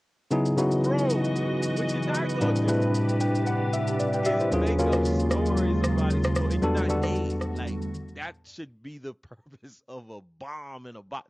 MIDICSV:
0, 0, Header, 1, 5, 480
1, 0, Start_track
1, 0, Tempo, 526316
1, 280, Time_signature, 4, 2, 24, 8
1, 9105, End_track
2, 0, Start_track
2, 0, Title_t, "Tine electric piano"
2, 0, Program_c, 0, 4
2, 277, Note_on_c, 0, 49, 85
2, 280, Note_on_c, 0, 54, 76
2, 284, Note_on_c, 0, 59, 75
2, 288, Note_on_c, 0, 63, 77
2, 292, Note_on_c, 0, 64, 76
2, 295, Note_on_c, 0, 68, 92
2, 451, Control_c, 0, 64, 127
2, 475, Note_off_c, 0, 49, 0
2, 477, Note_off_c, 0, 54, 0
2, 479, Note_off_c, 0, 59, 0
2, 481, Note_off_c, 0, 63, 0
2, 483, Note_off_c, 0, 64, 0
2, 485, Note_off_c, 0, 68, 0
2, 516, Note_on_c, 0, 49, 84
2, 520, Note_on_c, 0, 54, 77
2, 523, Note_on_c, 0, 59, 75
2, 527, Note_on_c, 0, 63, 70
2, 531, Note_on_c, 0, 64, 74
2, 535, Note_on_c, 0, 66, 85
2, 1291, Note_off_c, 0, 49, 0
2, 1293, Note_off_c, 0, 54, 0
2, 1295, Note_off_c, 0, 59, 0
2, 1297, Note_off_c, 0, 63, 0
2, 1298, Note_off_c, 0, 64, 0
2, 1300, Note_off_c, 0, 66, 0
2, 2197, Note_on_c, 0, 45, 85
2, 2200, Note_on_c, 0, 55, 77
2, 2204, Note_on_c, 0, 60, 77
2, 2207, Note_on_c, 0, 62, 76
2, 2211, Note_on_c, 0, 64, 77
2, 2212, Control_c, 0, 64, 0
2, 2215, Note_on_c, 0, 71, 91
2, 2350, Control_c, 0, 64, 127
2, 2395, Note_off_c, 0, 45, 0
2, 2397, Note_off_c, 0, 55, 0
2, 2399, Note_off_c, 0, 60, 0
2, 2401, Note_off_c, 0, 62, 0
2, 2403, Note_off_c, 0, 64, 0
2, 2405, Note_off_c, 0, 71, 0
2, 2436, Note_on_c, 0, 45, 80
2, 2440, Note_on_c, 0, 55, 76
2, 2444, Note_on_c, 0, 60, 75
2, 2448, Note_on_c, 0, 62, 73
2, 2451, Note_on_c, 0, 64, 75
2, 2454, Note_on_c, 0, 71, 90
2, 2927, Note_on_c, 0, 79, 70
2, 3147, Note_off_c, 0, 79, 0
2, 3166, Note_on_c, 0, 78, 72
2, 3211, Note_off_c, 0, 45, 0
2, 3213, Note_off_c, 0, 55, 0
2, 3215, Note_off_c, 0, 60, 0
2, 3217, Note_off_c, 0, 62, 0
2, 3219, Note_off_c, 0, 64, 0
2, 3220, Note_off_c, 0, 71, 0
2, 3387, Note_off_c, 0, 78, 0
2, 3407, Note_on_c, 0, 76, 68
2, 3627, Note_off_c, 0, 76, 0
2, 3646, Note_on_c, 0, 74, 72
2, 3779, Note_on_c, 0, 79, 64
2, 3784, Note_on_c, 0, 71, 53
2, 3867, Note_off_c, 0, 74, 0
2, 3878, Note_off_c, 0, 79, 0
2, 3881, Note_off_c, 0, 71, 0
2, 3886, Note_on_c, 0, 76, 71
2, 3887, Note_on_c, 0, 74, 67
2, 3892, Note_on_c, 0, 67, 58
2, 4009, Note_off_c, 0, 76, 0
2, 4012, Note_off_c, 0, 67, 0
2, 4018, Note_on_c, 0, 72, 67
2, 4023, Note_on_c, 0, 64, 56
2, 4107, Note_off_c, 0, 74, 0
2, 4118, Note_on_c, 0, 54, 84
2, 4122, Note_on_c, 0, 58, 76
2, 4127, Note_on_c, 0, 61, 75
2, 4132, Note_on_c, 0, 65, 81
2, 4133, Control_c, 0, 64, 0
2, 4136, Note_on_c, 0, 68, 92
2, 4243, Note_off_c, 0, 72, 0
2, 4246, Note_off_c, 0, 64, 0
2, 4312, Control_c, 0, 64, 127
2, 4316, Note_off_c, 0, 54, 0
2, 4318, Note_off_c, 0, 58, 0
2, 4320, Note_off_c, 0, 61, 0
2, 4323, Note_off_c, 0, 65, 0
2, 4325, Note_off_c, 0, 68, 0
2, 4357, Note_on_c, 0, 54, 81
2, 4363, Note_on_c, 0, 58, 72
2, 4367, Note_on_c, 0, 61, 75
2, 4372, Note_on_c, 0, 65, 76
2, 4377, Note_on_c, 0, 70, 88
2, 5132, Note_off_c, 0, 54, 0
2, 5134, Note_off_c, 0, 58, 0
2, 5136, Note_off_c, 0, 61, 0
2, 5139, Note_off_c, 0, 65, 0
2, 5141, Note_off_c, 0, 70, 0
2, 6036, Note_on_c, 0, 55, 83
2, 6041, Note_on_c, 0, 59, 79
2, 6046, Note_on_c, 0, 62, 78
2, 6050, Control_c, 0, 64, 0
2, 6050, Note_on_c, 0, 66, 79
2, 6055, Note_on_c, 0, 69, 98
2, 6222, Control_c, 0, 64, 127
2, 6235, Note_off_c, 0, 55, 0
2, 6238, Note_off_c, 0, 59, 0
2, 6240, Note_off_c, 0, 62, 0
2, 6242, Note_off_c, 0, 66, 0
2, 6244, Note_off_c, 0, 69, 0
2, 6277, Note_on_c, 0, 55, 84
2, 6281, Note_on_c, 0, 59, 73
2, 6286, Note_on_c, 0, 62, 75
2, 6291, Note_on_c, 0, 66, 76
2, 6295, Note_on_c, 0, 69, 88
2, 7051, Note_off_c, 0, 55, 0
2, 7054, Note_off_c, 0, 59, 0
2, 7056, Note_off_c, 0, 62, 0
2, 7058, Note_off_c, 0, 66, 0
2, 7061, Note_off_c, 0, 69, 0
2, 7486, Note_on_c, 0, 81, 74
2, 7707, Note_off_c, 0, 81, 0
2, 7726, Note_on_c, 0, 74, 68
2, 7947, Note_off_c, 0, 74, 0
2, 7973, Control_c, 0, 64, 0
2, 9105, End_track
3, 0, Start_track
3, 0, Title_t, "Ambient pad"
3, 0, Program_c, 1, 92
3, 280, Note_on_c, 1, 37, 78
3, 280, Note_on_c, 1, 52, 71
3, 280, Note_on_c, 1, 66, 90
3, 280, Note_on_c, 1, 71, 73
3, 280, Note_on_c, 1, 75, 74
3, 2181, Note_off_c, 1, 37, 0
3, 2181, Note_off_c, 1, 52, 0
3, 2181, Note_off_c, 1, 66, 0
3, 2181, Note_off_c, 1, 75, 0
3, 2200, Note_on_c, 1, 62, 75
3, 2200, Note_on_c, 1, 67, 87
3, 2201, Note_on_c, 1, 48, 82
3, 4084, Note_off_c, 1, 71, 0
3, 4101, Note_off_c, 1, 48, 0
3, 4101, Note_off_c, 1, 62, 0
3, 4101, Note_off_c, 1, 67, 0
3, 4121, Note_on_c, 1, 49, 78
3, 4121, Note_on_c, 1, 54, 72
3, 4121, Note_on_c, 1, 56, 74
3, 4121, Note_on_c, 1, 65, 88
3, 6021, Note_off_c, 1, 54, 0
3, 6021, Note_off_c, 1, 56, 0
3, 6022, Note_off_c, 1, 49, 0
3, 6022, Note_off_c, 1, 65, 0
3, 6040, Note_on_c, 1, 55, 76
3, 6041, Note_on_c, 1, 50, 83
3, 6041, Note_on_c, 1, 57, 74
3, 6041, Note_on_c, 1, 66, 89
3, 7941, Note_off_c, 1, 50, 0
3, 7941, Note_off_c, 1, 55, 0
3, 7941, Note_off_c, 1, 57, 0
3, 7942, Note_off_c, 1, 66, 0
3, 9105, End_track
4, 0, Start_track
4, 0, Title_t, "Sub bass"
4, 0, Program_c, 2, 38
4, 4121, Note_on_c, 2, 39, 84
4, 6004, Note_off_c, 2, 39, 0
4, 6040, Note_on_c, 2, 40, 85
4, 7924, Note_off_c, 2, 40, 0
4, 9105, End_track
5, 0, Start_track
5, 0, Title_t, "Drums"
5, 281, Note_on_c, 9, 82, 59
5, 372, Note_off_c, 9, 82, 0
5, 413, Note_on_c, 9, 82, 51
5, 505, Note_off_c, 9, 82, 0
5, 526, Note_on_c, 9, 82, 89
5, 618, Note_off_c, 9, 82, 0
5, 649, Note_on_c, 9, 82, 43
5, 740, Note_off_c, 9, 82, 0
5, 766, Note_on_c, 9, 82, 72
5, 857, Note_off_c, 9, 82, 0
5, 898, Note_on_c, 9, 82, 50
5, 989, Note_off_c, 9, 82, 0
5, 1002, Note_on_c, 9, 82, 78
5, 1093, Note_off_c, 9, 82, 0
5, 1136, Note_on_c, 9, 82, 46
5, 1227, Note_off_c, 9, 82, 0
5, 1240, Note_on_c, 9, 82, 70
5, 1331, Note_off_c, 9, 82, 0
5, 1485, Note_on_c, 9, 82, 95
5, 1576, Note_off_c, 9, 82, 0
5, 1613, Note_on_c, 9, 82, 55
5, 1704, Note_off_c, 9, 82, 0
5, 1725, Note_on_c, 9, 82, 65
5, 1816, Note_off_c, 9, 82, 0
5, 1849, Note_on_c, 9, 82, 54
5, 1940, Note_off_c, 9, 82, 0
5, 1956, Note_on_c, 9, 82, 88
5, 2047, Note_off_c, 9, 82, 0
5, 2093, Note_on_c, 9, 82, 52
5, 2184, Note_off_c, 9, 82, 0
5, 2201, Note_on_c, 9, 82, 63
5, 2292, Note_off_c, 9, 82, 0
5, 2333, Note_on_c, 9, 82, 54
5, 2425, Note_off_c, 9, 82, 0
5, 2448, Note_on_c, 9, 82, 92
5, 2539, Note_off_c, 9, 82, 0
5, 2570, Note_on_c, 9, 82, 44
5, 2662, Note_off_c, 9, 82, 0
5, 2687, Note_on_c, 9, 82, 72
5, 2778, Note_off_c, 9, 82, 0
5, 2818, Note_on_c, 9, 82, 51
5, 2909, Note_off_c, 9, 82, 0
5, 2923, Note_on_c, 9, 82, 82
5, 3014, Note_off_c, 9, 82, 0
5, 3057, Note_on_c, 9, 82, 44
5, 3148, Note_off_c, 9, 82, 0
5, 3160, Note_on_c, 9, 82, 67
5, 3251, Note_off_c, 9, 82, 0
5, 3406, Note_on_c, 9, 82, 92
5, 3497, Note_off_c, 9, 82, 0
5, 3534, Note_on_c, 9, 82, 54
5, 3625, Note_off_c, 9, 82, 0
5, 3646, Note_on_c, 9, 82, 66
5, 3737, Note_off_c, 9, 82, 0
5, 3768, Note_on_c, 9, 82, 55
5, 3860, Note_off_c, 9, 82, 0
5, 3876, Note_on_c, 9, 82, 93
5, 3967, Note_off_c, 9, 82, 0
5, 4014, Note_on_c, 9, 82, 51
5, 4105, Note_off_c, 9, 82, 0
5, 4121, Note_on_c, 9, 82, 66
5, 4212, Note_off_c, 9, 82, 0
5, 4254, Note_on_c, 9, 82, 56
5, 4345, Note_off_c, 9, 82, 0
5, 4367, Note_on_c, 9, 82, 91
5, 4458, Note_off_c, 9, 82, 0
5, 4490, Note_on_c, 9, 82, 46
5, 4496, Note_on_c, 9, 37, 90
5, 4581, Note_off_c, 9, 82, 0
5, 4588, Note_off_c, 9, 37, 0
5, 4606, Note_on_c, 9, 82, 75
5, 4697, Note_off_c, 9, 82, 0
5, 4737, Note_on_c, 9, 82, 51
5, 4828, Note_off_c, 9, 82, 0
5, 4840, Note_on_c, 9, 37, 88
5, 4842, Note_on_c, 9, 82, 82
5, 4931, Note_off_c, 9, 37, 0
5, 4933, Note_off_c, 9, 82, 0
5, 4976, Note_on_c, 9, 82, 47
5, 5067, Note_off_c, 9, 82, 0
5, 5079, Note_on_c, 9, 82, 67
5, 5170, Note_off_c, 9, 82, 0
5, 5323, Note_on_c, 9, 37, 97
5, 5326, Note_on_c, 9, 82, 96
5, 5414, Note_off_c, 9, 37, 0
5, 5417, Note_off_c, 9, 82, 0
5, 5453, Note_on_c, 9, 82, 52
5, 5545, Note_off_c, 9, 82, 0
5, 5566, Note_on_c, 9, 82, 63
5, 5657, Note_off_c, 9, 82, 0
5, 5689, Note_on_c, 9, 82, 57
5, 5697, Note_on_c, 9, 37, 97
5, 5780, Note_off_c, 9, 82, 0
5, 5788, Note_off_c, 9, 37, 0
5, 5796, Note_on_c, 9, 82, 98
5, 5802, Note_on_c, 9, 37, 94
5, 5887, Note_off_c, 9, 82, 0
5, 5894, Note_off_c, 9, 37, 0
5, 5934, Note_on_c, 9, 82, 52
5, 6025, Note_off_c, 9, 82, 0
5, 6041, Note_on_c, 9, 82, 63
5, 6132, Note_off_c, 9, 82, 0
5, 6173, Note_on_c, 9, 82, 52
5, 6265, Note_off_c, 9, 82, 0
5, 6287, Note_on_c, 9, 82, 92
5, 6378, Note_off_c, 9, 82, 0
5, 6409, Note_on_c, 9, 82, 46
5, 6416, Note_on_c, 9, 37, 94
5, 6500, Note_off_c, 9, 82, 0
5, 6507, Note_off_c, 9, 37, 0
5, 6525, Note_on_c, 9, 82, 73
5, 6617, Note_off_c, 9, 82, 0
5, 6656, Note_on_c, 9, 82, 54
5, 6747, Note_off_c, 9, 82, 0
5, 6759, Note_on_c, 9, 37, 89
5, 6761, Note_on_c, 9, 82, 82
5, 6850, Note_off_c, 9, 37, 0
5, 6852, Note_off_c, 9, 82, 0
5, 6895, Note_on_c, 9, 82, 46
5, 6987, Note_off_c, 9, 82, 0
5, 6999, Note_on_c, 9, 82, 66
5, 7000, Note_on_c, 9, 48, 51
5, 7090, Note_off_c, 9, 82, 0
5, 7091, Note_off_c, 9, 48, 0
5, 7131, Note_on_c, 9, 82, 47
5, 7222, Note_off_c, 9, 82, 0
5, 7240, Note_on_c, 9, 47, 65
5, 7245, Note_on_c, 9, 82, 94
5, 7331, Note_off_c, 9, 47, 0
5, 7336, Note_off_c, 9, 82, 0
5, 7372, Note_on_c, 9, 47, 61
5, 7372, Note_on_c, 9, 82, 54
5, 7463, Note_off_c, 9, 47, 0
5, 7464, Note_off_c, 9, 82, 0
5, 7480, Note_on_c, 9, 45, 78
5, 7485, Note_on_c, 9, 82, 66
5, 7571, Note_off_c, 9, 45, 0
5, 7576, Note_off_c, 9, 82, 0
5, 7608, Note_on_c, 9, 82, 56
5, 7699, Note_off_c, 9, 82, 0
5, 7715, Note_on_c, 9, 82, 94
5, 7720, Note_on_c, 9, 43, 93
5, 7807, Note_off_c, 9, 82, 0
5, 7811, Note_off_c, 9, 43, 0
5, 7852, Note_on_c, 9, 43, 84
5, 7852, Note_on_c, 9, 82, 52
5, 7943, Note_off_c, 9, 43, 0
5, 7944, Note_off_c, 9, 82, 0
5, 9105, End_track
0, 0, End_of_file